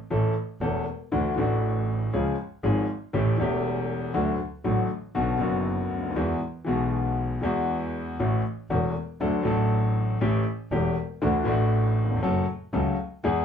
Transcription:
0.11 0.32 A1 medium
0.11 0.32 A2 medium
0.11 0.32 E3 medium
0.11 0.32 A3 medium
0.11 0.33 C#4 medium
0.11 0.32 A4 medium
0.61 0.83 E1 medium
0.61 0.83 E2 medium
0.61 0.83 E3 medium
0.61 0.83 A3 medium
0.61 0.83 C#4 medium
0.61 0.83 A4 medium
1.12 1.33 D2 medium
1.12 1.34 D2 medium
1.12 1.33 D3 medium
1.12 1.33 E3 medium
1.12 1.33 A3 medium
1.12 1.33 D4 medium
1.12 1.33 F#4 medium
1.36 2.10 A1 medium
1.36 2.10 A2 medium
1.36 2.09 E3 medium
1.36 2.09 A3 medium
1.36 2.10 D4 medium
1.40 2.11 F#4 medium
2.13 2.35 C#2 medium
2.13 2.35 C#3 medium
2.13 2.35 F3 medium
2.13 2.35 G#3 medium
2.13 2.35 C#4 medium
2.13 2.35 G#4 medium
2.63 2.85 G#1 medium
2.63 2.85 G#2 medium
2.63 2.85 F3 medium
2.63 2.85 G#3 medium
2.63 2.85 C#4 medium
2.63 2.85 G#4 medium
3.13 3.35 A1 medium
3.13 3.36 A1 medium
3.13 3.35 A2 medium
3.13 3.35 E3 medium
3.13 3.35 A3 medium
3.13 3.35 C#4 medium
3.13 3.35 G4 medium
3.38 4.11 E1 medium
3.38 4.12 E1 medium
3.38 4.11 E2 medium
3.38 4.10 E3 medium
3.38 4.11 A3 medium
3.38 4.12 C#4 medium
3.42 4.12 G4 medium
4.14 4.36 D2 medium
4.14 4.36 D3 medium
4.14 4.36 F#3 medium
4.14 4.36 A3 medium
4.14 4.36 F#4 medium
4.64 4.86 A1 medium
4.64 4.86 A2 medium
4.64 4.86 D3 medium
4.64 4.86 F#3 medium
4.64 4.86 A3 medium
4.64 4.86 F#4 medium
5.15 5.37 B1 medium
5.15 5.36 B2 medium
5.15 5.36 D3 medium
5.15 5.36 F#3 medium
5.15 5.37 B3 medium
5.15 5.36 F#4 medium
5.37 6.12 F#1 medium
5.37 6.12 F#2 medium
5.37 6.11 D3 medium
5.37 6.12 F#3 medium
5.37 6.12 B3 medium
5.42 5.91 F#1 medium
5.42 6.13 F#4 medium
5.91 6.16 D2 medium
5.97 6.04 C#2 soft
6.03 6.10 D2 soft
6.10 6.17 D#2 medium
6.16 6.37 E2 medium
6.16 6.38 E2 medium
6.16 6.38 E3 medium
6.16 6.37 G#3 medium
6.16 6.38 B3 medium
6.16 6.38 F#4 medium
6.65 7.39 B1 medium
6.65 7.39 B2 medium
6.65 7.38 E3 medium
6.65 7.39 G#3 medium
6.65 7.39 B3 medium
6.65 7.40 F#4 medium
7.42 8.15 E2 medium
7.42 8.16 E3 medium
7.42 8.15 G#3 medium
7.42 8.16 B3 medium
7.42 8.16 F#4 medium
8.19 8.41 A1 medium
8.19 8.41 A2 medium
8.19 8.41 E3 medium
8.19 8.41 A3 medium
8.19 8.41 C#4 medium
8.19 8.41 F#4 medium
8.70 8.91 E1 medium
8.70 8.91 E2 medium
8.70 8.91 E3 medium
8.70 8.91 A3 medium
8.70 8.91 C#4 medium
8.70 8.91 F#4 medium
9.20 9.42 D2 medium
9.20 9.42 D3 medium
9.20 9.42 F#3 medium
9.20 9.42 A3 medium
9.20 9.42 D4 medium
9.20 9.42 A4 medium
9.43 10.18 A1 medium
9.43 10.18 A2 medium
9.43 10.17 F#3 medium
9.43 10.17 A3 medium
9.43 10.18 D4 medium
9.43 10.19 A4 medium
10.21 10.43 A1 medium
10.21 10.43 A2 medium
10.21 10.43 E3 medium
10.21 10.43 A3 medium
10.21 10.43 C#4 medium
10.21 10.43 G4 medium
10.71 10.93 E1 medium
10.71 10.93 E2 medium
10.71 10.93 E3 medium
10.71 10.93 A3 medium
10.71 10.93 C#4 medium
10.71 10.94 G4 medium
11.22 11.43 D2 medium
11.22 11.44 D2 medium
11.22 11.44 D3 medium
11.22 11.42 E3 medium
11.22 11.44 A3 medium
11.22 11.44 D4 medium
11.22 11.44 F#4 medium
11.44 12.19 A1 medium
11.44 12.19 A1 loud
11.44 12.19 A2 medium
11.44 12.18 E3 medium
11.44 12.18 A3 medium
11.44 12.19 D4 medium
11.44 12.20 F#4 medium
12.04 12.11 D#2 soft
12.10 12.17 E2 medium
12.17 12.23 F2 medium
12.23 12.45 F#1 medium
12.23 12.44 F#2 medium
12.23 12.45 F#3 medium
12.23 12.45 A3 medium
12.23 12.45 C#4 medium
12.23 12.45 A4 medium
12.73 12.95 C#2 medium
12.73 12.95 C#3 medium
12.73 12.95 F#3 medium
12.73 12.95 A3 medium
12.73 12.95 C#4 medium
12.73 12.95 A4 medium
13.24 13.45 E2 medium
13.24 13.45 E3 medium
13.24 13.45 G#3 medium
13.24 13.45 B3 medium
13.24 13.45 G#4 medium

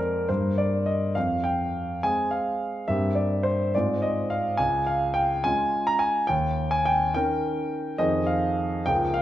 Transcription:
0.00 0.27 F2 medium
0.00 0.25 G#3 soft
0.00 0.26 A#3 soft
0.00 0.31 A#4 medium
0.00 0.29 C5 medium
0.00 0.31 D5 medium
0.29 1.14 G2 soft
0.29 1.12 G3 soft
0.29 1.13 A#3 soft
0.29 1.13 A#4 soft
0.29 0.58 C5 medium
0.58 0.87 D5 medium
0.86 1.16 D#5 medium
1.15 2.00 F2 medium
1.15 1.45 F5 medium
1.44 2.02 G5 medium
2.03 2.84 G#3 soft
2.03 2.85 C4 soft
2.03 2.85 G#4 soft
2.03 2.31 G#5 medium
2.31 2.88 F5 medium
2.88 3.71 G2 medium
2.88 3.70 A#3 soft
2.88 3.70 C4 soft
2.88 3.71 G4 soft
2.88 3.16 E5 medium
3.15 3.44 D5 medium
3.43 3.73 C5 medium
3.75 4.58 G#2 medium
3.75 4.56 G#3 soft
3.75 4.56 C4 soft
3.75 4.57 F4 soft
3.75 4.03 D5 medium
4.02 4.31 D#5 medium
4.30 4.59 F5 medium
4.57 5.41 C#2 medium
4.57 4.87 G#5 medium
4.87 5.15 F5 medium
5.14 5.43 G5 medium
5.44 6.25 G#3 soft
5.44 6.25 C#4 soft
5.44 6.25 F4 medium
5.44 5.86 G#5 medium
5.87 6.01 A#5 medium
5.99 6.28 G#5 medium
6.27 7.11 D#2 medium
6.27 6.70 G5 medium
6.71 6.85 G#5 medium
6.85 7.13 G5 medium
7.14 7.95 D#3 soft
7.14 7.96 C#4 medium
7.14 7.96 A#4 medium
7.14 7.99 G5 medium
7.98 8.83 F2 medium
7.98 8.82 D#3 soft
7.98 8.82 C4 soft
7.98 8.82 G#4 soft
7.98 8.27 D#5 medium
8.27 8.85 F5 medium
8.86 9.22 C#2 medium
8.86 9.22 F3 soft
8.86 9.22 A#3 soft
8.86 9.22 G#4 soft
8.86 9.15 G5 medium
9.14 9.22 F5 medium

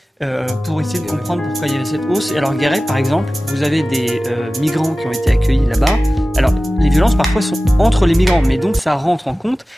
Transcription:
0.48 2.87 G#2 medium
0.48 cabasa soft
0.65 cabasa soft
0.78 1.97 B3 medium
0.95 cabasa medium
1.08 1.68 D#4 medium
1.08 cabasa soft
1.25 cabasa soft
1.38 2.58 G#4 medium
1.55 cabasa medium
1.68 2.28 D#4 medium
1.68 cabasa soft
1.85 cabasa soft
1.98 3.84 B3 medium
2.15 cabasa medium
2.28 4.98 D#4 medium
2.28 cabasa soft
2.45 cabasa soft
2.58 4.86 G#4 medium
2.75 cabasa medium
2.88 5.26 G#2 medium
2.88 cabasa soft
3.05 cabasa soft
3.18 4.37 C#4 medium
3.35 cabasa medium
3.48 4.08 F4 medium
3.48 cabasa medium
3.65 cabasa soft
3.78 4.97 A#4 medium
3.95 cabasa medium
4.08 4.67 F4 medium
4.08 cabasa medium
4.24 cabasa soft
4.38 7.28 C#4 medium
4.55 cabasa medium
4.67 6.54 F4 medium
4.67 cabasa medium
4.84 cabasa soft
4.97 7.10 A#4 medium
5.14 cabasa medium
5.27 5.67 G#1 medium
5.27 7.67 G#2 medium
5.27 kick loud
5.27 cabasa soft
5.44 cabasa soft
5.58 6.17 D#4 medium
5.74 6.12 G#1 medium
5.74 cabasa medium
5.87 6.77 G#4 medium
5.87 finger snap medium
5.87 cabasa medium
6.04 cabasa soft
6.17 7.08 D#4 medium
6.17 kick medium
6.34 6.44 G#1 medium
6.34 cabasa medium
6.47 8.79 F#3 medium
6.47 kick loud
6.47 cabasa medium
6.64 cabasa soft
6.77 7.17 G#1 medium
6.77 7.38 G#4 medium
6.94 cabasa medium
7.08 8.79 D#4 medium
7.08 cabasa soft
7.24 7.34 G#1 medium
7.24 finger snap medium
7.24 cabasa soft
7.38 8.79 G#4 medium
7.54 cabasa medium
7.67 8.07 G#1 medium
7.67 8.79 G#2 medium
7.67 kick loud
7.67 cabasa medium
7.85 cabasa soft
7.98 8.58 F4 medium
8.14 8.51 G#1 loud
8.14 cabasa medium
8.27 8.79 A#4 medium
8.27 finger snap medium
8.27 cabasa medium
8.44 cabasa soft
8.59 8.79 F4 medium
8.74 8.79 G#1 medium
8.74 cabasa medium

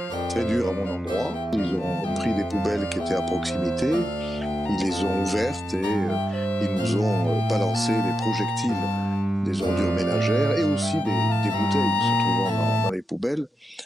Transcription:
0.00 0.12 F3 medium
0.00 0.15 C5 medium
0.00 0.15 F5 medium
0.10 1.06 F2 medium
0.10 1.12 F2 medium
0.10 1.06 D4 medium
0.10 1.06 A#4 medium
0.10 0.38 D5 medium
0.10 0.40 G5 medium
0.37 0.62 C5 medium
0.37 0.61 E5 medium
0.62 0.68 A#4 medium
0.62 0.85 D5 medium
0.86 0.92 D5 medium
0.86 0.94 F5 medium
1.07 2.01 E2 medium
1.07 2.05 E2 medium
1.07 3.89 G4 soft
1.07 3.90 C5 soft
1.07 1.15 C5 medium
1.07 1.34 E5 medium
1.33 1.57 E5 medium
1.33 1.43 G5 medium
1.57 1.64 D5 medium
1.57 1.79 F5 medium
1.80 2.04 F5 medium
1.80 2.06 A5 medium
2.04 2.96 F2 medium
2.04 3.02 F2 medium
2.04 2.51 E5 medium
2.04 2.52 G5 medium
2.52 2.78 F5 medium
2.52 2.76 A5 medium
2.76 3.02 D5 medium
2.76 3.00 F5 medium
2.99 3.90 E2 medium
2.99 3.96 E2 medium
2.99 3.47 E5 medium
2.99 3.46 G5 loud
3.47 3.95 C5 medium
3.47 3.95 E5 medium
3.91 4.86 D2 medium
3.91 4.89 D2 medium
3.91 5.80 D4 medium
3.91 5.81 A4 medium
3.91 4.43 D5 medium
3.91 4.41 F5 medium
4.42 4.69 E5 medium
4.42 4.67 G5 medium
4.65 4.89 G5 medium
4.65 4.87 A#5 medium
4.87 5.83 F2 medium
4.87 5.81 F2 medium
4.87 5.56 F5 medium
4.87 5.82 A5 loud
5.83 6.75 G2 medium
5.83 6.78 G2 medium
5.83 6.75 D4 medium
5.83 6.76 G4 medium
5.83 6.10 G5 medium
5.83 5.91 A#5 loud
6.08 6.35 E5 medium
6.08 6.31 G5 loud
6.32 6.79 C5 medium
6.32 6.81 E5 loud
6.77 7.75 A2 medium
6.77 7.70 A2 medium
6.77 9.58 F4 medium
6.77 9.59 C5 medium
6.77 6.86 C5 medium
6.77 7.02 F5 medium
7.02 7.27 F5 medium
7.02 7.26 A5 loud
7.25 7.75 E5 medium
7.25 7.76 G5 loud
7.73 8.69 A#2 medium
7.73 8.65 A#2 medium
7.73 8.21 F5 loud
7.73 8.24 A5 loud
8.20 8.70 G5 medium
8.20 8.69 A#5 loud
8.69 9.62 G2 medium
8.69 9.60 G2 medium
8.69 9.16 F5 medium
8.69 9.16 A5 loud
9.59 10.53 A3 medium
9.59 11.48 F4 medium
9.59 10.84 D5 loud
9.59 11.48 D5 medium
9.63 10.07 F2 medium
9.63 10.84 F5 loud
10.11 10.57 A2 medium
10.11 10.55 A2 medium
10.59 11.05 G2 medium
10.59 11.02 G2 medium
10.82 11.04 E5 medium
10.82 11.06 G5 loud
11.05 11.52 A2 medium
11.05 11.49 A2 medium
11.05 11.31 G5 loud
11.05 11.33 A#5 loud
11.30 11.53 F5 medium
11.30 11.55 A5 loud
11.50 12.00 G2 medium
11.50 11.97 G2 medium
11.50 12.44 E4 medium
11.50 12.45 E5 medium
11.50 12.51 G5 loud
11.50 12.51 A#5 loud
12.00 12.48 A#2 medium
12.00 12.45 A#2 medium
12.45 12.89 A2 medium
12.45 12.89 E4 medium
12.45 12.89 C#5 medium
12.50 12.89 E5 loud
12.50 12.89 A5 loud

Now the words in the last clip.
très dures à mon endroit. Ils ont pris des poubelles qui étaient à proximité, ils les ont ouvertes et ils nous ont balancé des projectiles, des ordures ménagères et aussi des, des bouteilles se trouvant dans, dans les poubelles.